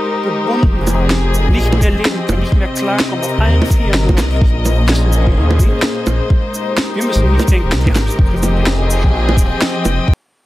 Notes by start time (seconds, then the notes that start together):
Already playing: G#3 D#4 G4 A#4 C5
0.63 F1 F3, kick
0.80 G#4
0.87 C4, low bongo, shaker
1.10 snare
1.34 shaker
1.42 D#5
1.48 C2, kick
1.57 A#1
1.73 low bongo
1.81 D#1, kick, shaker
2.05 snare
2.28 F1, low bongo, shaker
2.52 C3, kick
2.76 shaker
3.00 snare
3.18 A#4
3.23 shaker
3.38 C2
3.47 D#2
3.62 low bongo
3.70 kick, shaker
3.85 G1
3.94 snare
4.09 kick, low bongo
4.17 C2, snare, low bongo, shaker
4.41 A#1 A#2, kick
4.60 A#3
4.65 C5, low bongo, shaker
4.71 C#4
4.89 G#4, snare
5.13 shaker
5.27 F1, kick
5.36 D#2
5.51 low bongo
5.59 G#1, kick, shaker
5.82 snare
6.06 A#1, low bongo, shaker
6.30 G#3, kick
6.41 D#4
6.54 shaker
6.59 G4
6.78 snare
6.86 A#4
7.01 shaker
7.15 G#1
7.24 C2
7.40 low bongo, shaker
7.48 kick, shaker
7.63 D#1
7.72 C2, snare, shaker
7.86 G#1, kick, low bongo
7.95 G#1, snare, low bongo, shaker
8.10 shaker
8.19 F1 F3 G5, kick
8.28 C4
8.43 D#5, low bongo, cabasa, shaker
8.52 G#4
8.67 snare
8.91 cabasa, shaker
9.04 C2, kick
9.14 A#1
9.29 low bongo
9.37 D#1, kick, cabasa, shaker
9.62 snare
9.85 F1, low bongo, cabasa, shaker
10.08 C3, kick